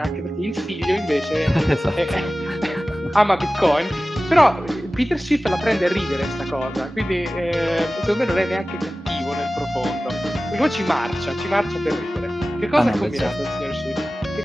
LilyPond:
<<
  \new Staff \with { instrumentName = "Overdriven electric guitar" } { \time 4/4 \key bes \minor \tempo 4 = 116 r4. aes''16 f''16 ees''16 ees''16 des''8 bes'4~ | bes'2 r8 aes''16 ees''16 des''16 bes'16 aes'8 | ges'8 r2 aes''16 ees''16 des''16 bes'16 aes'8 | f'8 r2 bes'16 des''16 ees''8 bes'8~ |
bes'8 r4 f''2 ees''8 | f''8 a'8 f'8 f'2~ f'8~ | f'8 r4 ees''2 des''8 | }
  \new Staff \with { instrumentName = "Clean electric guitar" } { \time 4/4 \key bes \minor r1 | r1 | r1 | <bes, aes des' f'>16 r8 <aes des' f'>16 r8 <bes, aes des' f'>16 r16 <bes, aes des' f'>16 r8. <bes, aes des' f'>16 <aes des' f'>16 r8 |
<bes, aes des' f'>16 r8 <aes des' f'>16 r8 <bes, aes des' f'>16 r16 <bes, aes des' f'>16 r8. <bes, aes des' f'>16 <aes des' f'>16 r8 | <f a ees' ges'>16 r8 <a ees' ges'>16 r8 <f a ees' ges'>16 r16 <f a ees' ges'>16 r8. <f a ees' ges'>16 <a ees' ges'>16 r8 | <ees bes des' ges'>16 r8 <bes des' ges'>16 r8 <ees bes des' ges'>16 r16 <ees bes des' ges'>16 r8. <ees bes des' ges'>16 <bes des' ges'>16 r8 | }
  \new Staff \with { instrumentName = "Reed electric piano" } { \time 4/4 \key bes \minor <c' des' aes'>1 | <ges des' f'>1 | <ges des' f'>2~ <ges des' f'>8 <ges des' f'>4. | <aes c' des'>1 |
<aes c' des'>2. <aes c' des'>4 | <ges a ees'>1 | <ges des' f'>2.~ <ges des' f'>8 <ges des' f'>8 | }
  \new Staff \with { instrumentName = "Fingered electric bass" } { \clef bass \time 4/4 \key bes \minor f,4. f,4 bes,,8. r16 d,8 | ees,4. ees,4 des,8. r16 ees8 | bes,,4. bes,,4 ees,8. r16 ees,8 | bes,,4. bes,,4 aes,,8. r16 bes,8 |
f,4. f,4 bes,,8. r16 bes,,8 | f,,4. f,,4 ees,8. r16 f,8 | ees,4. bes,,4 ees,8. r16 ees,8 | }
  \new DrumStaff \with { instrumentName = "Drums" } \drummode { \time 4/4 <hh bd>4 <hh sn>8 bd8 hh4 <hh sn>8 <bd sn>8 | <hh bd>4 <hh sn>8 bd8 hh4 <hh sn>8 bd8 | <hh bd>4 <hh sn>8 bd8 hh4 <hh sn>8 bd8 | <hh bd>4 <hh sn>8 bd8 hh4 <hh sn>8 bd8 |
<hh bd>4 <hh sn>8 bd8 hh4 <hh sn>8 sn16 sn16 | <hh bd>8 sn8 <hh sn>8 bd8 hh4 <hh sn>8 bd8 | <hh bd>4 <hh sn>8 bd8 hh4 <hh sn>8 bd8 | }
>>